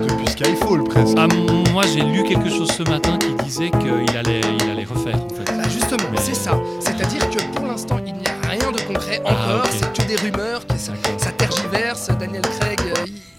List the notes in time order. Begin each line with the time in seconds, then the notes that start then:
Already playing: A2 E3
0.08 A3 C4 E4 A4, cajon bass, clap
0.25 muted nylon-string guitar stroke, cajon bass, cajon slap, clap
0.43 A3 C4 E4 A4, clap
0.60 A3 C4 E4 A4, cajon bass, cajon slap
0.77 A3 C4 E4 A4, cajon slap
0.95 A2 E3 A3 C4 E4 A4, cajon bass
1.30 cajon slap, clap
1.47 A3 C4 E4 A4, cajon bass, clap
1.64 muted nylon-string guitar stroke, cajon bass, clap
1.82 A3 C4 E4 A4, clap
1.99 A3 C4 E4 A4, cajon slap
2.17 A3 C4 E4 A4, cajon slap
2.34 E3 G#3 B3 E4 G#4, cajon bass
2.51 B3 E4 G#4
2.69 muted nylon-string guitar stroke, cajon slap, clap
2.85 B3 E4 G#4, cajon bass, clap
3.02 E3 G#3 B3 E4 G#4, cajon bass, cajon slap, clap
3.20 B3 E4 G#4, clap
3.38 muted nylon-string guitar stroke, cajon slap
3.56 B3 E4 G#4
3.73 E3 G#3 B3 E4 G#4, cajon bass
3.90 B3 E4 G#4
4.07 muted nylon-string guitar stroke, cajon slap, clap
4.25 B3 E4 G#4, cajon bass, clap
4.42 E3 G#3 B3 E4 G#4, cajon slap, clap
4.60 B3 E4 G#4, cajon slap, clap
4.77 muted nylon-string guitar stroke
4.94 B3 E4 G#4, cajon bass
5.13 F3 F4, cajon bass
5.31 F4, cajon slap
5.47 A3 F4, cajon slap, clap
5.64 cajon bass, clap
5.81 G#4, cajon bass, cajon slap, clap
5.92 A4
5.99 C3, clap
6.03 B4
6.15 C5, cajon bass, cajon slap
6.32 B4
6.49 F3 A4, cajon bass
6.84 A3 F4, cajon slap, clap
7.02 G#4, cajon bass, clap
7.20 A4, cajon bass, cajon slap, clap
7.39 C3, clap
7.56 A3, cajon slap
7.74 C5, cajon slap
7.91 G3 G4, cajon bass
8.09 G4
8.25 B3 G4, cajon slap, clap
8.43 cajon bass, clap
8.60 A4, cajon bass, cajon slap, clap
8.73 B4
8.78 D3, clap
8.85 C#5
8.95 D5, cajon bass, cajon slap
9.13 C#5
9.30 G3 B4, cajon bass
9.48 cajon slap
9.64 B3 G4, cajon slap, clap
9.82 A4, cajon bass, clap
9.99 B4, cajon bass, clap
10.18 D3, clap
10.34 cajon bass, cajon slap
10.70 G#2, cajon bass
10.88 D5
11.04 B3 A4, cajon slap, clap
11.22 cajon bass, clap
11.40 B4, cajon bass, clap
11.49 C5 D5
11.57 G#2, clap
11.64 D5
11.75 E5, cajon slap
11.93 D5
12.09 G#2 D5, cajon bass
12.27 D5, cajon slap
12.44 B3 A4, cajon slap, clap
12.62 cajon bass, clap
12.78 B4, cajon bass, cajon slap, clap
12.92 C5, clap
12.96 G#2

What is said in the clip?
depuis Skyfall presque. Ah, moi j'ai lu quelque chose ce matin qui disait qu'il allait, il allait refaire en fait. Bah justement, Mais- c'est ça. C'est-à-dire que pour l'instant, il n'y a rien de concret Ah, encore. C'est que des rumeurs. Que ça, tergiverse. Daniel Craig, euh, il,